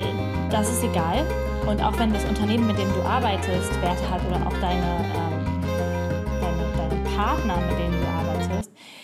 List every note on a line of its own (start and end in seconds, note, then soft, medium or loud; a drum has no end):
0.00 0.31 G2 loud
0.00 0.13 G3 medium
0.00 0.47 D#4 medium
0.00 0.13 G4 medium
0.00 0.47 G4 loud
0.00 0.13 G5 medium
0.00 cowbell loud
0.00 high conga soft
0.00 low conga medium
0.00 low agogo loud
0.00 long guiro medium
0.00 claves medium
0.00 maracas loud
0.18 0.44 C4 medium
0.18 0.45 C5 medium
0.18 0.45 D#5 medium
0.18 high conga soft
0.18 low conga medium
0.18 low agogo medium
0.18 maracas soft
0.34 1.09 F2 loud
0.34 cowbell medium
0.34 high conga medium
0.34 low agogo loud
0.34 short guiro medium
0.34 claves medium
0.34 maracas soft
0.49 0.63 G#3 medium
0.49 0.63 G#4 medium
0.49 1.11 G#4 medium
0.49 0.64 C5 medium
0.49 1.11 C5 loud
0.49 cowbell medium
0.49 high conga medium
0.49 short guiro medium
0.49 maracas medium
0.65 0.92 F3 medium
0.65 0.92 F4 medium
0.65 0.92 F5 medium
0.65 cowbell loud
0.65 low agogo medium
0.65 long guiro medium
0.65 maracas medium
0.82 high conga soft
0.82 low agogo loud
0.82 claves medium
0.82 maracas soft
0.97 1.11 G#3 medium
0.97 1.11 G#4 medium
0.97 1.11 C5 medium
0.97 cowbell medium
0.97 high conga loud
0.97 short guiro medium
0.97 maracas soft
1.14 1.59 C2 loud
1.14 1.40 G#3 medium
1.14 1.40 G#4 medium
1.14 1.74 G#4 medium
1.14 1.41 C5 medium
1.14 1.75 C5 loud
1.14 high conga soft
1.14 low agogo medium
1.14 short guiro medium
1.14 maracas medium
1.30 cowbell loud
1.30 high conga soft
1.30 low agogo loud
1.30 long guiro medium
1.30 claves medium
1.30 maracas loud
1.45 1.72 G#3 medium
1.45 1.72 G#4 medium
1.45 1.73 C5 medium
1.45 high conga soft
1.45 maracas soft
1.61 2.37 C2 loud
1.61 cowbell medium
1.61 high conga medium
1.61 low timbale medium
1.61 low agogo medium
1.61 short guiro medium
1.61 maracas soft
1.78 2.04 G3 medium
1.78 2.05 G4 loud
1.78 2.05 G5 loud
1.78 cowbell medium
1.78 high conga medium
1.78 short guiro medium
1.78 maracas medium
1.93 2.02 C4 medium
1.93 2.03 F4 loud
1.93 cowbell loud
1.93 high conga soft
1.93 low agogo loud
1.93 long guiro medium
1.93 claves medium
1.93 maracas loud
2.10 2.37 C4 medium
2.10 2.41 D#4 medium
2.10 2.41 G4 loud
2.10 2.37 C5 medium
2.10 2.37 D#5 medium
2.10 cowbell medium
2.10 high conga soft
2.10 maracas soft
2.26 cowbell medium
2.26 high conga loud
2.26 low agogo medium
2.26 short guiro medium
2.26 maracas soft
2.41 2.86 G2 loud
2.41 2.68 G3 medium
2.41 2.50 D#4 medium
2.41 2.69 G4 medium
2.41 2.52 G4 loud
2.41 2.69 G5 medium
2.41 short guiro medium
2.41 maracas medium
2.57 2.74 C5 medium
2.57 2.75 D#5 loud
2.57 cowbell loud
2.57 high conga soft
2.57 low conga medium
2.57 low agogo loud
2.57 long guiro medium
2.57 claves medium
2.57 maracas medium
2.74 3.01 C4 medium
2.74 3.05 G#4 medium
2.74 3.01 C5 medium
2.74 3.06 C5 loud
2.74 3.01 D#5 medium
2.74 high conga soft
2.74 low conga medium
2.74 low agogo medium
2.74 maracas soft
2.89 3.64 F2 loud
2.89 cowbell medium
2.89 high conga medium
2.89 low timbale medium
2.89 low agogo loud
2.89 short guiro medium
2.89 claves medium
2.89 maracas soft
3.05 3.19 G#3 medium
3.05 3.37 F4 medium
3.05 3.19 G#4 medium
3.05 3.37 G#4 loud
3.05 3.19 C5 medium
3.05 cowbell medium
3.05 short guiro medium
3.05 maracas medium
3.21 3.48 F3 medium
3.21 3.49 F4 medium
3.21 3.49 F5 medium
3.21 cowbell loud
3.21 high conga soft
3.21 high timbale medium
3.21 low agogo medium
3.21 long guiro medium
3.21 maracas medium
3.38 3.84 G4 medium
3.38 3.84 A#4 loud
3.38 high conga soft
3.38 high timbale medium
3.38 low agogo loud
3.38 claves medium
3.38 maracas soft
3.54 3.67 G#3 medium
3.54 3.68 G#4 medium
3.54 3.68 C5 medium
3.54 cowbell medium
3.54 high conga loud
3.54 high timbale loud
3.54 short guiro medium
3.54 maracas soft
3.70 4.15 C2 loud
3.70 3.97 G#3 medium
3.70 3.97 G#4 medium
3.70 3.97 C5 medium
3.70 high conga soft
3.70 low timbale medium
3.70 low agogo medium
3.70 short guiro medium
3.70 maracas medium
3.86 4.02 G#4 medium
3.86 4.02 C5 loud
3.86 cowbell loud
3.86 high bongo loud
3.86 high conga soft
3.86 low timbale medium
3.86 low agogo loud
3.86 long guiro medium
3.86 claves medium
3.86 maracas medium
4.02 4.29 G#3 medium
4.02 4.35 F4 medium
4.02 4.29 G#4 medium
4.02 4.35 G#4 medium
4.02 4.29 C5 medium
4.02 high conga soft
4.02 low timbale loud
4.02 maracas soft
4.08 low bongo medium
4.18 4.93 C2 loud
4.18 cowbell medium
4.18 high conga medium
4.18 low timbale medium
4.18 low agogo medium
4.18 short guiro medium
4.18 maracas soft
4.29 low bongo loud
4.34 4.61 G3 loud
4.34 4.61 G4 loud
4.34 4.61 G5 medium
4.34 cowbell medium
4.34 high conga medium
4.34 low timbale loud
4.34 short guiro medium
4.34 maracas medium
4.40 low bongo medium
4.50 4.59 C4 medium
4.50 4.60 F4 loud
4.50 cowbell loud
4.50 low agogo loud
4.50 long guiro medium
4.50 claves medium
4.50 maracas medium
4.66 4.93 C4 medium
4.66 4.97 D#4 medium
4.66 4.98 G4 loud
4.66 4.93 C5 medium
4.66 4.93 D#5 medium
4.66 cowbell medium
4.66 high conga soft
4.66 maracas soft
4.82 cowbell medium
4.82 high conga loud
4.82 low agogo medium
4.82 short guiro medium
4.82 maracas soft
4.98 5.43 G2 loud
4.98 5.25 G3 medium
4.98 5.34 D#4 medium
4.98 5.25 G4 medium
4.98 5.34 G4 loud
4.98 5.26 G5 medium
4.98 short guiro medium
4.98 maracas medium
5.14 cowbell loud
5.14 high conga soft
5.14 low conga loud
5.14 low agogo loud
5.14 long guiro medium
5.14 claves medium
5.14 maracas loud
5.30 5.57 C4 medium
5.30 5.57 C5 medium
5.30 5.57 D#5 medium
5.30 high conga soft
5.30 low agogo medium
5.30 maracas soft
5.46 6.21 F2 loud
5.46 cowbell medium
5.46 high conga medium
5.46 low agogo loud
5.46 short guiro medium
5.46 claves medium
5.46 maracas soft
5.62 5.76 G#3 medium
5.62 5.76 G#4 medium
5.62 6.24 G#4 medium
5.62 5.76 C5 medium
5.62 6.24 C5 loud
5.62 cowbell medium
5.62 high conga medium
5.62 short guiro medium
5.62 maracas medium
5.78 6.05 F3 medium
5.78 6.05 F4 medium
5.78 6.05 F5 medium
5.78 cowbell loud
5.78 low agogo medium
5.78 long guiro medium
5.78 maracas medium
5.94 high conga soft
5.94 low agogo loud
5.94 claves medium
5.94 maracas soft
6.10 6.23 G#3 medium
6.10 6.23 G#4 medium
6.10 6.24 C5 medium
6.10 cowbell medium
6.10 high conga loud
6.10 short guiro medium
6.10 maracas soft
6.26 6.71 C2 loud
6.26 6.53 G#3 medium
6.26 6.53 G#4 medium
6.26 6.87 G#4 medium
6.26 6.53 C5 medium
6.26 6.88 C5 loud
6.26 high conga soft
6.26 low agogo medium
6.26 short guiro medium
6.26 maracas medium
6.42 cowbell loud
6.42 high conga soft
6.42 low agogo loud
6.42 long guiro medium
6.42 claves medium
6.42 maracas medium
6.58 6.85 G#3 medium
6.58 6.85 G#4 medium
6.58 6.86 C5 medium
6.58 high conga soft
6.58 maracas soft
6.74 7.49 C2 loud
6.74 cowbell medium
6.74 high conga medium
6.74 low agogo medium
6.74 short guiro medium
6.74 maracas soft
6.90 7.17 G3 loud
6.90 7.17 G4 loud
6.90 7.17 G5 loud
6.90 cowbell medium
6.90 high conga medium
6.90 short guiro medium
6.90 maracas medium
7.05 7.22 D#4 medium
7.05 7.22 G4 loud
7.05 cowbell loud
7.05 high conga soft
7.05 low agogo loud
7.05 long guiro medium
7.05 claves medium
7.05 maracas medium
7.22 7.49 C4 medium
7.22 7.53 G#4 medium
7.22 7.49 C5 medium
7.22 7.53 C5 loud
7.22 7.49 D#5 medium
7.22 cowbell medium
7.22 high conga soft
7.22 maracas soft
7.38 cowbell medium
7.38 high conga loud
7.38 low agogo medium
7.38 short guiro medium
7.38 maracas soft
7.54 7.99 C2 loud
7.54 7.81 G3 medium
7.54 7.81 G4 medium
7.54 7.88 C5 medium
7.54 7.88 D#5 loud
7.54 7.82 G5 medium
7.54 short guiro medium
7.54 maracas medium
7.70 cowbell loud
7.70 high conga soft
7.70 low conga loud
7.70 low agogo loud
7.70 long guiro medium
7.70 claves medium
7.70 maracas medium
7.87 8.13 C4 medium
7.87 8.14 D#4 medium
7.87 8.18 A#4 medium
7.87 8.13 C5 medium
7.87 8.18 D5 loud
7.87 high conga soft
7.87 low conga medium
7.87 low agogo medium
7.87 maracas soft
8.02 8.61 F2 loud
8.02 cowbell medium
8.02 high conga medium
8.02 low timbale medium
8.02 low agogo loud
8.02 short guiro medium
8.02 claves medium
8.02 maracas soft
8.18 8.32 G#3 medium
8.18 8.32 G#4 medium
8.18 8.35 G#4 medium
8.18 8.33 C5 medium
8.18 8.35 C5 loud
8.18 cowbell medium
8.18 high conga medium
8.18 short guiro medium
8.18 maracas medium
8.34 8.61 F3 medium
8.34 8.61 F4 medium
8.34 8.43 F4 medium
8.34 8.44 A#4 loud
8.34 8.61 F5 medium
8.34 cowbell loud
8.34 high conga soft
8.34 low agogo medium
8.34 long guiro medium
8.34 maracas medium
8.50 8.61 G#4 medium
8.50 8.61 C5 loud
8.50 high conga soft
8.50 low agogo loud
8.50 claves medium
8.50 maracas soft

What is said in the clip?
das ist egal. Und auch wenn das Unternehmen, mit dem du arbeitest, Werte hat oder auch deine, ähm, deine, deine Partner, mit denen du arbeitest,